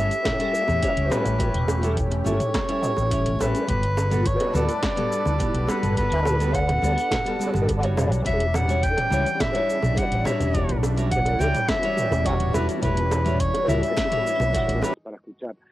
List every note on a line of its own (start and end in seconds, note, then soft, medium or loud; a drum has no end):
0.00 0.11 G3 medium
0.00 3.64 A3 medium
0.00 0.11 C#4 medium
0.00 3.65 C#4 medium
0.00 0.11 E4 medium
0.00 3.65 G4 medium
0.00 0.12 A4 loud
0.00 1.13 E5 loud
0.11 closed hi-hat soft
0.11 cabasa soft
0.25 kick loud
0.25 snare medium
0.25 closed hi-hat medium
0.25 mid tom medium
0.25 high bongo medium
0.25 cabasa soft
0.39 0.62 G3 medium
0.39 0.62 C#4 medium
0.39 0.62 E4 medium
0.39 0.63 A4 loud
0.39 closed hi-hat soft
0.55 cabasa medium
0.68 0.80 E2 medium
0.68 mid tom medium
0.68 high bongo medium
0.68 cabasa soft
0.81 1.07 G3 medium
0.81 1.08 C#4 medium
0.81 1.08 E4 medium
0.81 1.08 C#5 medium
0.81 kick loud
0.81 closed hi-hat medium
0.81 cabasa soft
0.97 1.09 C#2 loud
0.97 closed hi-hat soft
1.10 1.36 G3 medium
1.10 1.36 C#4 medium
1.10 1.36 E4 medium
1.10 1.37 A4 medium
1.10 1.97 B4 loud
1.10 mid tom medium
1.10 high bongo medium
1.10 cabasa medium
1.26 1.50 A1 loud
1.26 closed hi-hat soft
1.26 cabasa soft
1.39 1.53 G3 medium
1.39 1.54 C#4 medium
1.39 1.54 E4 medium
1.39 1.54 A4 medium
1.39 kick loud
1.39 closed hi-hat medium
1.39 cabasa soft
1.54 2.22 E1 medium
1.54 closed hi-hat soft
1.54 mid tom medium
1.68 high bongo medium
1.68 cabasa medium
1.81 1.96 G3 medium
1.81 1.96 C#4 medium
1.81 1.97 E4 medium
1.81 1.97 A4 medium
1.81 closed hi-hat soft
1.81 cabasa soft
1.97 kick loud
1.97 closed hi-hat medium
1.97 mid tom medium
1.97 cabasa soft
2.11 closed hi-hat soft
2.11 high bongo medium
2.24 2.38 G1 medium
2.24 2.39 G3 medium
2.24 2.39 C#4 medium
2.24 2.40 E4 medium
2.24 2.40 A4 loud
2.24 3.42 C#5 loud
2.24 cabasa medium
2.40 closed hi-hat soft
2.40 mid tom medium
2.40 cabasa soft
2.54 kick loud
2.54 snare medium
2.54 closed hi-hat medium
2.54 high bongo loud
2.54 cabasa soft
2.68 2.90 G3 medium
2.68 2.91 C#4 medium
2.68 2.91 E4 medium
2.68 2.92 A4 loud
2.68 closed hi-hat soft
2.83 mid tom medium
2.83 cabasa medium
2.97 3.36 A1 loud
2.97 high bongo medium
2.97 cabasa soft
3.10 3.36 G3 medium
3.10 3.36 C#4 medium
3.10 3.37 E4 medium
3.10 3.37 C#5 medium
3.10 kick loud
3.10 closed hi-hat medium
3.10 cabasa soft
3.26 closed hi-hat soft
3.26 mid tom medium
3.39 3.52 A1 medium
3.39 3.64 G3 medium
3.39 3.65 C#4 medium
3.39 3.65 E4 medium
3.39 3.66 A4 loud
3.39 3.68 B4 medium
3.39 high bongo medium
3.39 cabasa medium
3.55 closed hi-hat soft
3.55 cabasa soft
3.67 4.36 G1 loud
3.67 3.82 G3 medium
3.67 7.93 G3 medium
3.67 3.82 B3 medium
3.67 14.94 D4 medium
3.67 3.83 F#4 medium
3.67 7.93 A4 medium
3.67 3.83 A4 medium
3.67 7.93 B4 medium
3.67 4.28 B4 loud
3.67 kick loud
3.67 closed hi-hat medium
3.67 mid tom medium
3.67 cabasa soft
3.83 closed hi-hat soft
3.97 high bongo medium
3.97 cabasa medium
4.10 4.25 G3 medium
4.10 4.25 B3 medium
4.10 4.26 F#4 medium
4.10 4.26 A4 loud
4.10 closed hi-hat soft
4.10 mid tom medium
4.10 cabasa soft
4.26 4.55 C#5 loud
4.26 kick loud
4.26 closed hi-hat medium
4.26 cabasa soft
4.40 closed hi-hat soft
4.40 high bongo medium
4.53 4.66 D2 medium
4.53 4.68 G3 medium
4.53 4.68 B3 medium
4.53 4.68 F#4 medium
4.53 4.69 A4 loud
4.53 5.71 D5 loud
4.53 mid tom medium
4.53 cabasa medium
4.69 closed hi-hat soft
4.69 cabasa soft
4.83 kick loud
4.83 snare medium
4.83 closed hi-hat medium
4.83 high bongo loud
4.83 cabasa soft
4.96 5.19 G3 loud
4.96 5.19 B3 medium
4.96 5.20 F#4 medium
4.96 5.20 A4 loud
4.96 closed hi-hat soft
4.96 mid tom medium
5.12 cabasa medium
5.25 5.38 D2 medium
5.25 high bongo medium
5.25 cabasa soft
5.39 5.64 G3 medium
5.39 5.65 B3 medium
5.39 5.65 F#4 medium
5.39 5.66 D5 medium
5.39 kick loud
5.39 closed hi-hat medium
5.39 mid tom medium
5.39 cabasa soft
5.54 5.66 B1 loud
5.54 closed hi-hat soft
5.67 5.93 G3 medium
5.67 5.93 B3 medium
5.67 5.94 F#4 medium
5.67 5.94 A4 medium
5.67 5.97 B4 medium
5.67 high bongo medium
5.67 cabasa medium
5.83 6.07 G1 medium
5.83 closed hi-hat soft
5.83 mid tom medium
5.83 cabasa soft
5.96 6.11 G3 medium
5.96 6.11 B3 medium
5.96 6.11 F#4 medium
5.96 6.12 A4 medium
5.96 6.56 B4 loud
5.96 kick loud
5.96 closed hi-hat medium
5.96 cabasa soft
6.12 6.79 D2 medium
6.12 closed hi-hat soft
6.25 mid tom medium
6.25 high bongo medium
6.25 cabasa medium
6.39 6.53 G3 medium
6.39 6.54 B3 medium
6.39 6.54 F#4 medium
6.39 6.55 A4 medium
6.39 closed hi-hat soft
6.39 cabasa soft
6.54 7.69 F#5 loud
6.54 kick loud
6.54 closed hi-hat medium
6.54 cabasa soft
6.69 closed hi-hat soft
6.69 mid tom medium
6.69 high bongo medium
6.82 6.95 D2 medium
6.82 6.96 G3 medium
6.82 6.97 B3 medium
6.82 6.97 F#4 medium
6.82 6.98 A4 medium
6.82 cabasa medium
6.98 closed hi-hat soft
6.98 cabasa soft
7.11 kick loud
7.11 snare medium
7.11 closed hi-hat medium
7.11 mid tom medium
7.11 high bongo medium
7.11 cabasa soft
7.24 7.36 G3 medium
7.24 7.37 B3 medium
7.24 7.37 F#4 medium
7.24 7.38 A4 loud
7.24 closed hi-hat soft
7.39 7.79 G3 loud
7.39 7.79 B3 medium
7.39 7.80 F#4 medium
7.39 7.80 A4 loud
7.39 cabasa medium
7.54 7.97 G1 loud
7.54 mid tom medium
7.54 high bongo medium
7.54 cabasa soft
7.68 kick loud
7.68 closed hi-hat medium
7.68 cabasa soft
7.82 8.22 G3 medium
7.82 8.22 E4 medium
7.82 8.23 F#4 medium
7.82 8.23 C#5 medium
7.82 closed hi-hat soft
7.97 8.12 E1 loud
7.97 14.94 E3 medium
7.97 14.94 G3 medium
7.97 14.94 C#4 medium
7.97 mid tom medium
7.97 high bongo loud
7.97 cabasa medium
8.12 8.23 B1 loud
8.12 closed hi-hat soft
8.12 cabasa soft
8.25 8.93 E1 loud
8.25 8.39 G3 medium
8.25 8.40 E4 medium
8.25 8.40 F#4 medium
8.25 8.41 C#5 medium
8.25 8.57 E5 loud
8.25 kick loud
8.25 closed hi-hat medium
8.25 cabasa soft
8.40 closed hi-hat soft
8.54 8.85 F#5 loud
8.54 mid tom medium
8.54 high bongo medium
8.54 cabasa medium
8.68 8.82 G3 medium
8.68 8.82 E4 medium
8.68 8.83 F#4 medium
8.68 8.83 C#5 medium
8.68 closed hi-hat soft
8.68 cabasa soft
8.83 9.42 G5 loud
8.83 kick loud
8.83 closed hi-hat medium
8.83 cabasa soft
8.97 closed hi-hat soft
8.97 mid tom medium
8.97 high bongo medium
9.10 9.23 C#2 medium
9.10 9.25 G3 loud
9.10 9.25 E4 medium
9.10 9.26 F#4 medium
9.10 9.26 C#5 medium
9.10 cabasa medium
9.26 closed hi-hat soft
9.26 cabasa soft
9.40 10.00 E5 loud
9.40 kick loud
9.40 snare medium
9.40 closed hi-hat medium
9.40 mid tom medium
9.40 high bongo medium
9.40 cabasa soft
9.53 9.76 G3 medium
9.53 9.77 E4 medium
9.53 9.77 F#4 medium
9.53 9.77 C#5 loud
9.53 closed hi-hat soft
9.70 cabasa medium
9.82 9.95 B1 medium
9.82 mid tom medium
9.82 high bongo medium
9.82 cabasa soft
9.96 10.22 G3 medium
9.96 10.22 E4 medium
9.96 10.22 F#4 medium
9.96 10.23 F#5 medium
9.96 10.26 F#5 loud
9.96 kick loud
9.96 closed hi-hat medium
9.96 cabasa soft
10.12 10.23 A1 loud
10.12 closed hi-hat soft
10.24 10.50 G3 medium
10.24 10.50 E4 medium
10.24 10.51 F#4 medium
10.24 10.51 C#5 medium
10.24 10.79 E5 medium
10.24 mid tom medium
10.24 high bongo medium
10.24 cabasa medium
10.40 10.64 E1 loud
10.40 closed hi-hat soft
10.40 cabasa soft
10.53 10.68 G3 medium
10.53 10.68 E4 medium
10.53 10.69 F#4 medium
10.53 10.69 C#5 medium
10.53 kick loud
10.53 closed hi-hat medium
10.53 cabasa soft
10.69 11.36 B1 medium
10.69 closed hi-hat soft
10.69 mid tom medium
10.83 high bongo medium
10.83 cabasa medium
10.96 11.11 G3 medium
10.96 11.11 E4 medium
10.96 11.11 F#4 medium
10.96 11.12 C#5 medium
10.96 closed hi-hat soft
10.96 cabasa soft
11.11 11.42 F#5 loud
11.11 kick loud
11.11 closed hi-hat medium
11.11 mid tom medium
11.11 cabasa soft
11.25 closed hi-hat soft
11.25 high bongo medium
11.39 11.52 C#2 medium
11.39 11.54 G3 medium
11.39 11.54 E4 medium
11.39 11.54 F#4 medium
11.39 11.55 C#5 loud
11.39 11.70 G5 loud
11.39 cabasa medium
11.55 closed hi-hat soft
11.55 mid tom medium
11.55 cabasa soft
11.68 12.27 E5 loud
11.68 kick loud
11.68 snare medium
11.68 closed hi-hat medium
11.68 high bongo loud
11.68 cabasa soft
11.82 12.05 G3 loud
11.82 12.05 E4 medium
11.82 12.06 F#4 medium
11.82 12.06 C#5 loud
11.82 closed hi-hat soft
11.97 mid tom medium
11.97 cabasa medium
12.11 12.50 E1 loud
12.11 high bongo medium
12.11 cabasa soft
12.25 12.50 G3 medium
12.25 12.51 E4 medium
12.25 12.51 F#4 medium
12.25 12.54 C#5 loud
12.25 12.51 F#5 loud
12.25 kick loud
12.25 closed hi-hat medium
12.25 cabasa soft
12.40 closed hi-hat soft
12.40 mid tom medium
12.53 12.66 E1 medium
12.53 12.79 G3 medium
12.53 12.79 E4 medium
12.53 12.80 F#4 medium
12.53 12.67 B4 medium
12.53 12.80 C#5 medium
12.53 high bongo medium
12.53 cabasa medium
12.69 closed hi-hat soft
12.69 cabasa soft
12.82 13.51 E1 loud
12.82 12.96 G3 medium
12.82 12.97 E4 medium
12.82 12.97 F#4 medium
12.82 13.41 B4 loud
12.82 12.98 C#5 medium
12.82 kick loud
12.82 closed hi-hat medium
12.82 mid tom medium
12.82 cabasa soft
12.97 closed hi-hat soft
13.11 high bongo loud
13.11 cabasa medium
13.25 13.39 G3 medium
13.25 13.39 E4 medium
13.25 13.40 F#4 medium
13.25 13.40 C#5 medium
13.25 closed hi-hat soft
13.25 mid tom medium
13.25 cabasa soft
13.40 13.68 C#5 loud
13.40 kick loud
13.40 closed hi-hat medium
13.40 cabasa soft
13.54 closed hi-hat soft
13.54 high bongo medium
13.67 13.80 C#2 medium
13.67 13.82 G3 medium
13.67 13.82 E4 medium
13.67 13.83 F#4 medium
13.67 13.83 C#5 loud
13.67 14.84 E5 loud
13.67 mid tom medium
13.67 cabasa medium
13.83 closed hi-hat soft
13.83 cabasa soft
13.97 kick loud
13.97 snare medium
13.97 closed hi-hat medium
13.97 high bongo medium
13.97 cabasa soft
14.10 14.33 G3 loud
14.10 14.34 E4 medium
14.10 14.34 F#4 medium
14.10 14.34 C#5 loud
14.10 closed hi-hat soft
14.10 mid tom medium
14.27 cabasa medium
14.40 14.52 B1 medium
14.40 high bongo medium
14.40 cabasa soft
14.53 14.79 G3 medium
14.53 14.79 E4 medium
14.53 14.79 F#4 medium
14.53 14.80 F#5 loud
14.53 kick medium
14.53 closed hi-hat medium
14.53 mid tom medium
14.53 cabasa soft
14.68 14.80 A1 loud
14.68 closed hi-hat soft
14.81 14.94 G3 medium
14.81 14.94 E4 medium
14.81 14.94 F#4 medium
14.81 14.94 B4 medium
14.81 14.94 C#5 medium
14.81 high bongo medium
14.81 cabasa medium